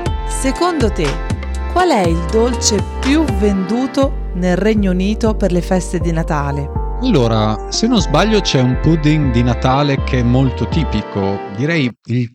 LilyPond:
<<
  \new Staff \with { instrumentName = "Clean electric guitar" } { \time 4/4 \key g \dorian \tempo 4 = 121 a'2 r4. bes'8 | c''4 bes'8 a'4 g'8 r4 | a'2 r4. bes'8 | c''4 bes'8 a'4 g'4 f'8 |
a'2 r4. bes'8 | c''4 bes'8 a'4 g'8 r4 | }
  \new Staff \with { instrumentName = "Harmonium" } { \time 4/4 \key g \dorian <g' a'>1 | d'1 | a'1 | g'1~ |
g'1 | d'1 | }
  \new Staff \with { instrumentName = "Harmonium" } { \time 4/4 \key g \dorian <f c' e'>1 | <c g bes e'>1 | <g bes d' f'>1~ | <g bes d' f'>1 |
<f c' e' a'>1 | <c g bes>1 | }
  \new Staff \with { instrumentName = "808-style bass" } { \clef bass \time 4/4 \key g \dorian f,,4 r8 f,,4 c,4 r8 | c,4 e,8 c,4 c,8 r4 | g,,4. g,,8 bes,,8 g,,4. | g,,8. d,8. g,,2 f,,8 |
f,,4 r8 f,,4 c,4 r8 | c,4 e,8 c,8 r2 | }
  \new DrumStaff \with { instrumentName = "Drums" } \drummode { \time 4/4 <hh bd>8 hh8 hh8 <hh bd>8 <hc hh>8 <hh bd>16 ss16 hh8 hh8 | <hh bd>8 hh8 hh8 <hho bd>8 <hc hh>8 <hh bd>8 r4 | r4 r4 r4 r4 | r4 r4 r4 r4 |
r4 r4 r4 r4 | r4 r4 r4 r4 | }
>>